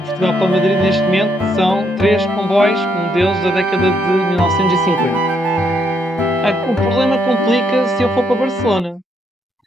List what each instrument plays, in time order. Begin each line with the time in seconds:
Already playing: cello D3, harp D3 A3 D4 F4, violin F4
0.08 recorder D5
0.20 harp A3 D4 F4, recorder E5
0.50 recorder D5
0.80 harp A3, frame drum
1.39 harp A3 D4 F4, recorder E5, frame drum
1.55 recorder D5
1.69 recorder C5, frame drum
1.99 harp G3, cello G3, violin G4, recorder D5, frame drum
2.28 recorder E5
2.59 harp B3 D4 G4, recorder F5
3.19 violin G4, recorder G5, frame drum
3.77 harp B3 D4, frame drum
3.83 harp G4
4.09 frame drum
4.38 cello E3, harp E3, violin G4, recorder B5, frame drum
4.97 harp B3 E4 G4, recorder A5
5.14 recorder B5
5.29 recorder G5
5.44 recorder A5
5.57 violin G4, recorder G5, frame drum
6.17 harp B3 E4 G4, violin G4, recorder E5, frame drum
6.48 frame drum
6.63 recorder C5
6.77 harp G3, cello G3, violin G4, recorder D5, frame drum
7.38 harp B3 D4 G4
7.99 frame drum
8.57 harp B3 D4 G4, frame drum